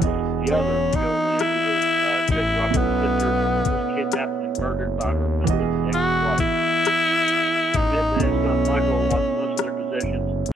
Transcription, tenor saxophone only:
0.50 C#4
0.96 D#4
1.40 E4
2.31 E4
2.77 B3
5.94 F#4
6.40 E4
7.76 D#4
8.23 C#4

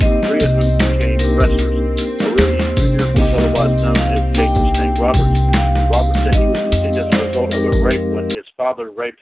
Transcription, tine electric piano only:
0.00 A#3 C4 D#4
0.06 G4
1.16 A#3 D4
1.22 D#4 G4
3.14 A#3 C4
3.19 D#4 G4
4.35 A#3 D4 D#4 G4
6.30 G#3 C4
6.35 D#4 G4
7.48 G#3 C4
7.53 D#4 G4

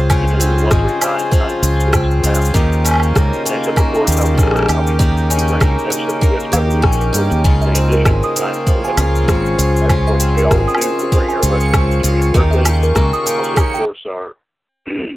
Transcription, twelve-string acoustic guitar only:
Already playing: F3 G#3 C4
0.10 C#3 F4
0.40 C4
0.71 G#3
1.01 C4
1.31 F3
1.63 F4
1.93 C4
2.23 F4
2.54 D#3 G4
2.85 C#4
3.15 A#3
3.45 C#4
3.76 A#3
4.07 G4
4.38 C#4
4.68 G4
4.99 D#3 G4
5.30 C#4
5.60 A#3
5.90 C#4
6.21 A#3
6.52 G4
6.82 C#4
7.13 G4
7.44 C#3 F4
7.75 C4
8.05 G#3
8.36 C4
8.67 F3
8.97 F4
9.28 C4
9.59 F4
9.89 C#3 F4
10.20 C4
10.51 G#3
10.81 C4
11.12 F3
11.43 F4
11.74 C4
12.03 F4
12.34 D#3 G4
12.65 C#4
12.95 A#3
13.26 C#4
13.56 A#3

